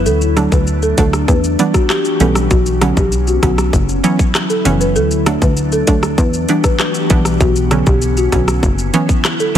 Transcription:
Already playing: ambient pad F#3
0.06 analog synth bass D2, ambient pad A3 D4, marimba A4, shaker
0.21 shaker
0.36 synth pluck D3 F#3 A3 D4, cross-stick, closed hi-hat, shaker
0.52 analog synth bass D2, marimba B4, kick, shaker
0.67 shaker
0.82 marimba A4, shaker
0.98 analog synth bass D2, synth pluck D3 F#3 A3 D4, marimba A4, kick, closed hi-hat, shaker
1.13 cross-stick, shaker
1.28 analog synth bass E2, ambient pad E3 B3 F#4 G4, marimba B4, kick, shaker
1.44 shaker
1.59 synth pluck E3 G3 B3 D4, closed hi-hat, shaker
1.74 marimba F#4, kick, cross-stick, shaker
1.90 marimba G4, cross-stick, clap, shaker
2.05 shaker
2.20 analog synth bass B1, synth pluck E3 G3 B3 C#4, marimba A4, closed hi-hat, shaker
2.35 cross-stick, shaker
2.51 analog synth bass B1, ambient pad D3 C#4, marimba F#4, kick, shaker
2.66 shaker
2.81 synth pluck D3 F#3 B3 C#4, cross-stick, closed hi-hat, shaker
2.97 analog synth bass B1, marimba G4, kick, shaker
3.12 shaker
3.27 marimba F#4, shaker
3.43 analog synth bass B1, synth pluck D3 F#3 B3 C#4, marimba F#4, kick, cross-stick, closed hi-hat, shaker
3.58 cross-stick, shaker
3.73 analog synth bass F#1, ambient pad F#3 E4, kick, shaker
3.89 shaker
4.04 synth pluck E3 F#3 B3 C#4, closed hi-hat, shaker
4.19 kick, shaker
4.35 cross-stick, clap, shaker
4.50 marimba A4, shaker
4.65 analog synth bass F#1, synth pluck E3 F#3 B3 C#4, closed hi-hat, shaker
4.81 marimba B4, shaker
4.96 analog synth bass D2, ambient pad A3 D4, marimba A4, shaker
5.11 shaker
5.26 synth pluck D3 F#3 A3 D4, cross-stick, closed hi-hat, shaker
5.42 analog synth bass D2, marimba B4, kick, shaker
5.57 shaker
5.72 marimba A4, shaker
5.87 analog synth bass D2, synth pluck D3 F#3 A3 D4, marimba A4, kick, closed hi-hat, shaker
6.03 cross-stick, shaker
6.18 analog synth bass E2, ambient pad E3 B3 F#4 G4, marimba B4, kick, shaker
6.34 shaker
6.49 synth pluck E3 G3 B3 D4, closed hi-hat, shaker
6.64 marimba B4, kick, cross-stick, shaker
6.79 cross-stick, clap, shaker
6.95 shaker
7.10 analog synth bass B1, synth pluck E3 G3 B3 D4, kick, closed hi-hat, shaker
7.25 cross-stick, shaker
7.40 analog synth bass B1, ambient pad D3 C#4, marimba F#4, kick, shaker
7.56 shaker
7.71 synth pluck D3 F#3 B3 C#4, cross-stick, closed hi-hat, shaker
7.87 analog synth bass B1, marimba G4, kick, shaker
8.02 shaker
8.17 marimba F#4, shaker
8.32 analog synth bass B1, synth pluck D3 F#3 B3 C#4, marimba F#4, kick, cross-stick, closed hi-hat, shaker
8.48 cross-stick, shaker
8.63 analog synth bass F#1, ambient pad F#3 E4, kick, shaker
8.79 shaker
8.94 synth pluck E3 F#3 B3 C#4, closed hi-hat, shaker
9.09 kick, shaker
9.25 cross-stick, clap, shaker
9.40 marimba A4, shaker

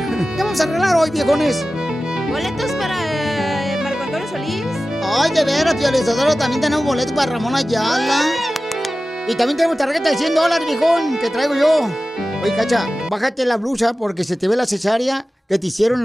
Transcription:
Already playing: accordion E3 B3
0.07 upright piano D2, fiddle F#4
0.22 upright piano A2
0.35 upright piano D3
0.50 upright piano F#3
0.64 upright piano D3
0.77 upright piano A2
0.90 upright piano D3
1.05 upright piano A2
1.18 upright piano E2, fiddle G4
1.32 upright piano B2, fiddle B4
1.46 upright piano E3, fiddle D5
1.61 upright piano G3, fiddle C#5
1.73 upright piano E3, fiddle B4
1.88 upright piano B2, fiddle A4
2.00 upright piano E3, fiddle B4
2.15 upright piano B2, fiddle G4
2.27 upright piano D2, fiddle A4
2.42 upright piano A2, fiddle B4
2.55 upright piano D3, fiddle A4
2.68 upright piano F#3, fiddle C#5
2.80 upright piano D3, fiddle B4
2.96 upright piano A2, fiddle A4
3.09 upright piano D3, fiddle A4
3.24 upright piano A2
3.37 upright piano G2, accordion E3 B3, fiddle G4
3.52 upright piano D3, fiddle B4
3.65 upright piano G3, fiddle D5
3.81 upright piano B3, fiddle C#5
3.92 upright piano G3, fiddle B4
4.07 upright piano D3, fiddle A4
4.18 upright piano G3, fiddle B4
4.34 upright piano D3, fiddle G4
4.47 upright piano A2, fiddle A4
4.62 upright piano E3, fiddle B4
4.75 upright piano C#4, fiddle C#5
4.89 upright piano E4, fiddle D5
5.02 upright piano C#4, fiddle C#5
5.16 upright piano E3, fiddle B4
5.30 upright piano C#4, fiddle A4
5.43 upright piano E3, fiddle C#5
5.53 fiddle F#4 G4
5.58 upright piano D2
5.72 upright piano A2, fiddle A4
5.84 upright piano D3, fiddle B4
6.00 upright piano F#3, fiddle C#5
6.13 upright piano D3, fiddle B4
6.27 upright piano A2, fiddle A4
6.39 upright piano D3, fiddle B4 C#5
6.55 upright piano A2, fiddle A4
6.68 upright piano E2, fiddle G4
6.84 upright piano B2
6.96 upright piano E3
7.11 upright piano G3
7.24 upright piano E3
7.38 upright piano B2
7.50 upright piano E3
7.67 upright piano B2
7.79 accordion E3 B3, fiddle E4
7.93 fiddle G4
8.06 fiddle B4
8.20 fiddle C#5
8.34 fiddle B4
8.49 fiddle A4
8.62 fiddle A4
8.74 fiddle G4
8.87 fiddle F#4
9.97 fiddle G4
10.12 fiddle B4
10.24 fiddle D5
10.41 fiddle C#5
10.52 fiddle B4
10.68 fiddle A4
10.81 fiddle B4
10.96 fiddle G4
11.10 fiddle A4
11.23 fiddle B4
11.31 fiddle B4
11.36 fiddle A4
11.51 fiddle C#5
11.62 fiddle B4
11.77 fiddle A4
11.89 fiddle A4
12.16 upright piano G2, accordion E3 B3, fiddle G4
12.32 upright piano D3, fiddle B4
12.44 upright piano G3, fiddle D5
12.60 upright piano B3, fiddle C#5
12.72 upright piano G3, fiddle B4
12.87 upright piano D3, fiddle A4
12.99 upright piano G3, fiddle B4

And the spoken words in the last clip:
¿Qué vamos a arreglar hoy, viejones? ¿Boletos para eh, Marco Antonio Solís? Ay, de veras, Piolizadoro, también tenemos boleto para Ramón Ayala. Y también tenemos tarjeta de 100 dólares, viejón, que traigo yo. Oye, Cacha, bájate la blusa porque se te ve la cesárea que te hicieron en